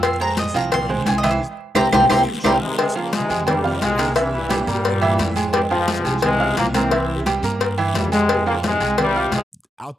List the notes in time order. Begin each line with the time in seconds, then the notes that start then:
Already playing: F2 F3 F4 F5
0.03 C6, cowbell, high conga, low agogo, long guiro, claves
0.20 G#3 G#4 C5 A#5, high conga, low agogo
0.37 D#5, cowbell, high conga, short guiro
0.54 C2 F3 F4 F5 A#5, high conga, low agogo, short guiro
0.71 C6, cowbell, high conga, low conga, low agogo, long guiro, claves
0.89 G#3 G#4 C5, high conga, low conga
1.06 C2 G#5, cowbell, high conga, low agogo, short guiro
1.18 D#5
1.23 E3 E4 E5, cowbell, high conga, low agogo, short guiro, claves
1.31 C5
1.75 C2 C4 E4 G4 G5 A#5 C6, cowbell, high conga, high timbale, long guiro, claves
1.92 C2 C4 E4 G4 G5 A#5 C6, cowbell, high conga, high timbale, long guiro, claves
2.10 C2 C4 E4 G4 G5 A#5 C6, cowbell, high conga, high timbale, long guiro, claves
2.44 C2 A#2 G3 C4 E4 G4 G5 A#5 C6, cowbell, high conga, high timbale, long guiro, claves
2.62 C3 G#3
2.78 C3 G#3, cowbell, high conga, low agogo, long guiro
2.95 C#3 F3 A#3 F4 F5, high conga, low agogo
3.13 C3 G#3, cowbell, high conga, short guiro
3.29 F2 G#3 G#4 G#5, high conga, low agogo, short guiro
3.46 C3 G3, cowbell, high conga, low conga, low agogo, long guiro
3.64 F4 F5 F6, high conga, low conga
3.81 C2 C3 G#3, cowbell, high conga, low agogo, short guiro
3.98 A#3 A#4 A#5, cowbell, low agogo, short guiro
4.16 G2 E3 E4 E5, cowbell, high conga, long guiro
4.32 G2 E3, high conga
4.50 G3 G4 G5, cowbell, high conga, low agogo, short guiro
4.67 G2 A#2 G3 A#3 A#4 A#5, short guiro
4.84 cowbell, high conga, low agogo, long guiro
5.01 E3 E4 E5, high conga, low agogo
5.18 F2, cowbell, high conga, short guiro
5.36 G#3 G#4 G#5, high conga, low agogo, short guiro
5.53 C3 G3, cowbell, high conga, low agogo, long guiro
5.70 G#2 F3 F4 F5, high conga, low agogo
5.88 cowbell, high conga, short guiro
6.05 C2 G#3 G#4 G#5, high conga, low agogo, short guiro
6.22 C3 G#3, cowbell, high conga, low conga, low agogo, long guiro
6.40 F4 F5 F6, high conga
6.57 C2 F3 A#3, cowbell, high conga, low timbale, low agogo, short guiro
6.74 E3 A#3 C4 A#4 A#5, cowbell, high conga, low agogo, short guiro
6.91 E3 E4 E5, cowbell, high conga, long guiro
7.09 high conga
7.26 G3 G4 G5, cowbell, high conga, low agogo, short guiro
7.42 G2 A#3 A#4 A#5, short guiro
7.60 cowbell, high conga, low agogo, long guiro
7.78 E3 E4 E5, high conga, low agogo
7.94 F2 A#2 G3, cowbell, high conga, low timbale, short guiro
8.12 C3 G#3 G#4 G#5, high conga, low agogo, short guiro
8.29 cowbell, low agogo, long guiro, claves
8.46 C#3 F3 A#3 F4 F5, high conga, low agogo
8.63 C3 G#3, cowbell, high conga, short guiro
8.80 C2 G#3 G#4 G#5, high conga, low agogo, short guiro
8.97 C3 G3, cowbell, high conga, low conga, low agogo, long guiro, claves
9.15 F4 F5 F6, high conga
9.31 C2 C3 G#3, cowbell, high conga, low agogo, short guiro